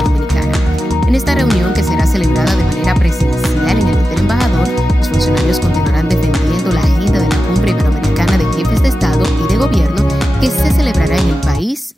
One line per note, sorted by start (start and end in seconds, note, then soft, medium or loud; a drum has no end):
0.00 5.83 F#3 medium
0.00 1.96 A#3 medium
0.00 9.70 D#4 medium
0.06 0.15 D#4 medium
0.06 kick loud
0.06 closed hi-hat medium
0.18 0.27 A#4 loud
0.18 closed hi-hat soft
0.30 0.39 C#2 medium
0.30 0.75 D#3 medium
0.30 0.75 A#3 medium
0.30 0.75 D#4 medium
0.30 0.39 D#4 medium
0.30 0.75 F#4 medium
0.30 0.75 A#4 medium
0.30 clap soft
0.30 closed hi-hat medium
0.42 0.51 C#2 medium
0.42 0.51 D#5 medium
0.42 closed hi-hat medium
0.54 0.66 D#4 medium
0.54 kick loud
0.54 clap loud
0.54 closed hi-hat soft
0.66 0.75 D#2 medium
0.66 0.75 F#5 medium
0.66 closed hi-hat soft
0.78 0.94 D#3 medium
0.78 0.94 A#3 medium
0.78 0.94 D#4 medium
0.78 0.88 D#4 medium
0.78 0.94 F#4 medium
0.78 0.94 A#4 medium
0.78 closed hi-hat loud
0.91 0.99 D#2 medium
0.91 1.02 A#5 medium
0.91 closed hi-hat medium
1.03 1.12 D#4 medium
1.03 kick loud
1.03 closed hi-hat medium
1.15 1.24 A#4 medium
1.15 closed hi-hat soft
1.27 1.36 D#2 medium
1.27 1.72 D#3 loud
1.27 1.72 A#3 medium
1.27 1.72 D#4 medium
1.27 1.36 D#4 medium
1.27 1.72 F#4 medium
1.27 1.72 A#4 loud
1.27 closed hi-hat medium
1.39 1.48 D#2 medium
1.39 1.48 D#5 medium
1.39 closed hi-hat soft
1.51 1.62 D#4 medium
1.51 kick loud
1.51 clap loud
1.51 closed hi-hat medium
1.63 1.72 F#5 medium
1.63 closed hi-hat soft
1.75 1.84 D#2 medium
1.75 1.98 A#3 medium
1.75 1.98 D#4 medium
1.75 1.84 D#4 medium
1.75 1.98 F#4 medium
1.75 1.98 A#4 medium
1.75 closed hi-hat medium
1.87 1.96 D#2 medium
1.87 1.99 A#5 medium
1.87 closed hi-hat medium
1.99 5.83 B3 medium
1.99 2.08 D#4 medium
1.99 kick loud
1.99 closed hi-hat medium
2.12 2.21 B4 loud
2.12 closed hi-hat soft
2.23 2.32 B1 medium
2.23 2.69 B2 medium
2.23 2.69 B3 medium
2.23 2.69 D#4 medium
2.23 2.33 D#4 medium
2.23 2.69 F#4 medium
2.23 2.69 B4 medium
2.23 closed hi-hat medium
2.36 2.44 B1 medium
2.36 2.45 D#5 medium
2.36 closed hi-hat medium
2.48 2.59 D#4 medium
2.48 kick loud
2.48 clap loud
2.48 closed hi-hat soft
2.60 2.69 F#1 medium
2.60 2.69 F#5 medium
2.60 closed hi-hat soft
2.72 2.87 B2 medium
2.72 2.87 B3 medium
2.72 2.87 D#4 medium
2.72 2.81 D#4 medium
2.72 2.88 F#4 medium
2.72 2.87 B4 medium
2.72 closed hi-hat medium
2.84 2.93 B1 medium
2.84 2.96 A#5 medium
2.84 closed hi-hat medium
2.96 3.05 D#4 medium
2.96 kick loud
2.96 closed hi-hat soft
3.08 3.17 B4 loud
3.08 closed hi-hat soft
3.20 3.29 B1 medium
3.20 3.66 B2 loud
3.20 3.66 B3 medium
3.20 3.66 D#4 loud
3.20 3.29 D#4 medium
3.20 3.66 F#4 medium
3.20 3.66 B4 loud
3.20 kick medium
3.20 closed hi-hat medium
3.32 3.41 B1 medium
3.32 3.41 D#5 medium
3.32 closed hi-hat medium
3.45 3.56 D#4 medium
3.45 kick loud
3.45 clap loud
3.45 closed hi-hat medium
3.57 3.66 F#5 medium
3.57 closed hi-hat soft
3.69 3.78 B1 medium
3.69 3.94 B2 medium
3.69 3.94 B3 medium
3.69 3.94 D#4 medium
3.69 3.78 D#4 medium
3.69 3.94 F#4 medium
3.69 3.94 B4 medium
3.69 closed hi-hat medium
3.81 3.90 F#1 medium
3.81 3.92 A#5 medium
3.81 closed hi-hat medium
3.93 4.02 D#4 medium
3.93 kick loud
3.93 closed hi-hat medium
4.05 4.14 B4 medium
4.05 closed hi-hat soft
4.17 4.26 F#1 medium
4.17 4.63 B2 medium
4.17 4.63 B3 medium
4.17 4.63 D#4 medium
4.17 4.26 D#4 medium
4.17 4.63 F#4 medium
4.17 4.63 B4 medium
4.17 clap soft
4.17 closed hi-hat medium
4.29 4.38 F#1 medium
4.29 4.38 D#5 medium
4.29 closed hi-hat soft
4.41 4.53 D#4 medium
4.41 kick loud
4.41 clap loud
4.41 closed hi-hat soft
4.53 4.62 B1 medium
4.53 4.62 F#5 medium
4.53 closed hi-hat soft
4.65 4.81 B2 medium
4.65 4.81 B3 medium
4.65 4.81 D#4 medium
4.65 4.75 D#4 medium
4.65 4.81 F#4 medium
4.65 4.81 B4 medium
4.65 closed hi-hat medium
4.77 4.86 B1 medium
4.77 4.89 A#5 medium
4.77 closed hi-hat soft
4.90 4.99 D#4 medium
4.90 kick loud
4.90 closed hi-hat soft
5.02 5.11 B4 medium
5.02 closed hi-hat soft
5.14 5.23 F#1 medium
5.14 5.24 B2 medium
5.14 5.24 B3 medium
5.14 5.24 D#4 medium
5.14 5.23 D#4 medium
5.14 5.24 F#4 medium
5.14 5.24 B4 loud
5.14 closed hi-hat medium
5.26 5.35 F#1 medium
5.26 5.59 B2 loud
5.26 5.59 B3 medium
5.26 5.59 D#4 medium
5.26 5.59 F#4 medium
5.26 5.59 B4 loud
5.26 5.35 D#5 medium
5.26 closed hi-hat soft
5.38 5.50 D#4 medium
5.38 kick loud
5.38 clap loud
5.38 closed hi-hat soft
5.50 5.59 F#5 medium
5.50 closed hi-hat soft
5.62 5.71 F#1 medium
5.62 6.08 A#2 medium
5.62 6.08 C#4 medium
5.62 6.08 D#4 medium
5.62 5.71 D#4 medium
5.62 6.08 F#4 medium
5.62 6.08 A#4 medium
5.62 closed hi-hat medium
5.74 5.83 F#1 medium
5.74 5.86 A#5 medium
5.74 closed hi-hat soft
5.86 9.70 F#3 medium
5.86 9.70 A#3 medium
5.86 5.96 C#4 medium
5.86 kick loud
5.86 closed hi-hat medium
5.98 6.08 F#4 medium
5.98 closed hi-hat soft
6.11 6.19 A#1 medium
6.11 6.56 A#2 medium
6.11 6.56 C#4 medium
6.11 6.20 C#4 medium
6.11 6.56 D#4 medium
6.11 6.56 F#4 medium
6.11 6.56 A#4 medium
6.11 closed hi-hat medium
6.23 6.32 A#1 medium
6.23 6.32 A#4 medium
6.23 closed hi-hat soft
6.35 6.46 C#4 medium
6.35 kick loud
6.35 clap loud
6.35 closed hi-hat soft
6.47 6.56 A#2 medium
6.47 6.56 C#5 medium
6.47 closed hi-hat soft
6.59 6.75 A#2 medium
6.59 6.75 C#4 medium
6.59 6.68 C#4 medium
6.59 6.75 D#4 medium
6.59 6.75 F#4 medium
6.59 6.75 A#4 medium
6.59 closed hi-hat medium
6.71 6.80 A#1 medium
6.71 6.83 D#5 medium
6.71 closed hi-hat soft
6.83 6.92 C#4 medium
6.83 kick loud
6.83 closed hi-hat soft
6.95 7.04 F#4 loud
6.95 closed hi-hat soft
7.07 7.16 A#1 medium
7.07 7.53 A#2 loud
7.07 7.16 C#4 medium
7.07 7.53 C#4 medium
7.07 7.53 D#4 medium
7.07 7.53 F#4 medium
7.07 7.53 A#4 loud
7.07 kick medium
7.07 closed hi-hat medium
7.19 7.28 A#1 medium
7.19 7.29 A#4 medium
7.19 closed hi-hat soft
7.32 7.43 C#4 medium
7.32 kick loud
7.32 clap loud
7.32 closed hi-hat soft
7.44 7.53 C#5 medium
7.44 closed hi-hat soft
7.56 7.65 A#1 medium
7.56 7.81 A#2 medium
7.56 7.65 C#4 medium
7.56 7.81 C#4 medium
7.56 7.81 D#4 medium
7.56 7.81 F#4 medium
7.56 7.81 A#4 medium
7.56 closed hi-hat medium
7.68 7.77 A#2 medium
7.68 7.79 D#5 medium
7.68 closed hi-hat soft
7.80 7.89 C#4 medium
7.80 kick loud
7.80 closed hi-hat medium
7.92 8.01 F#4 loud
7.92 closed hi-hat soft
8.04 8.13 G#1 medium
8.04 8.50 A#2 medium
8.04 8.50 C#4 medium
8.04 8.13 C#4 medium
8.04 8.50 D#4 medium
8.04 8.50 F#4 medium
8.04 8.50 A#4 medium
8.04 clap soft
8.04 closed hi-hat medium
8.16 8.25 G#1 medium
8.16 8.25 A#4 medium
8.16 closed hi-hat soft
8.28 8.40 C#4 medium
8.28 kick loud
8.28 clap loud
8.28 closed hi-hat soft
8.41 8.49 A#1 medium
8.41 8.50 C#5 medium
8.41 closed hi-hat soft
8.53 8.68 A#2 medium
8.53 8.68 C#4 medium
8.53 8.62 C#4 medium
8.53 8.68 D#4 medium
8.53 8.68 F#4 medium
8.53 8.68 A#4 medium
8.53 closed hi-hat medium
8.65 8.73 A#1 medium
8.65 8.76 D#5 medium
8.65 closed hi-hat soft
8.77 8.86 C#4 medium
8.77 kick loud
8.77 closed hi-hat soft
8.89 8.98 F#4 loud
8.89 closed hi-hat soft
9.01 9.10 A#1 medium
9.01 9.46 A#2 loud
9.01 9.10 C#4 medium
9.01 9.46 C#4 medium
9.01 9.47 D#4 medium
9.01 9.46 F#4 medium
9.01 9.46 A#4 loud
9.01 closed hi-hat medium
9.13 9.22 A#1 medium
9.13 9.22 A#4 medium
9.13 closed hi-hat soft
9.25 9.37 C#4 medium
9.25 kick loud
9.25 clap loud
9.25 closed hi-hat soft
9.37 9.46 C#5 medium
9.37 closed hi-hat soft
9.49 9.58 A#1 medium
9.49 9.72 C#3 medium
9.49 9.72 C#4 medium
9.49 9.58 C#4 medium
9.49 9.72 D#4 medium
9.49 9.72 F#4 medium
9.49 9.72 A#4 medium
9.49 closed hi-hat medium
9.61 9.70 A#1 medium
9.61 9.73 D#5 medium
9.61 closed hi-hat soft
9.74 11.63 F3 medium
9.74 11.63 G#3 medium
9.74 9.83 C#4 medium
9.74 11.63 C#4 medium
9.74 kick loud
9.74 closed hi-hat medium
9.86 9.95 G#4 medium
9.86 closed hi-hat soft
9.98 10.07 C#2 medium
9.98 10.43 C#3 medium
9.98 10.07 C#4 medium
9.98 10.43 C#4 medium
9.98 10.43 F4 medium
9.98 10.43 G#4 medium
9.98 10.43 C#5 medium
9.98 closed hi-hat medium
10.10 10.19 C#5 medium
10.10 closed hi-hat soft
10.22 10.34 C#4 medium
10.22 kick loud
10.22 clap loud
10.22 closed hi-hat soft
10.34 10.43 G#1 medium
10.34 10.43 F5 medium
10.34 closed hi-hat soft
10.46 10.62 C#3 medium
10.46 10.62 C#4 medium
10.46 10.55 C#4 medium
10.46 10.62 F4 medium
10.46 10.62 G#4 medium
10.46 10.62 C#5 medium
10.46 closed hi-hat medium
10.58 10.67 C#2 medium
10.58 10.70 G#5 medium
10.58 closed hi-hat medium
10.70 10.79 C#4 medium
10.70 kick loud
10.70 closed hi-hat soft
10.82 10.91 G#4 loud
10.82 closed hi-hat soft
10.94 11.03 C#2 medium
10.94 11.40 C#3 loud
10.94 11.40 C#4 medium
10.94 11.04 C#4 medium
10.94 11.40 F4 medium
10.94 11.40 G#4 medium
10.94 11.40 C#5 loud
10.94 kick medium
10.94 closed hi-hat medium
11.07 11.16 C#2 medium
11.07 11.16 C#5 medium
11.07 closed hi-hat soft
11.19 11.30 C#4 medium
11.19 kick loud
11.19 clap loud
11.19 closed hi-hat medium
11.31 11.40 F5 medium
11.31 closed hi-hat soft
11.43 11.52 C#2 medium
11.43 11.63 C#4 medium
11.43 11.52 C#4 medium
11.43 11.63 F4 medium
11.43 11.63 G#4 medium
11.43 11.63 C#5 medium
11.43 closed hi-hat medium
11.55 11.63 G#1 medium
11.55 11.63 G#5 medium
11.55 closed hi-hat soft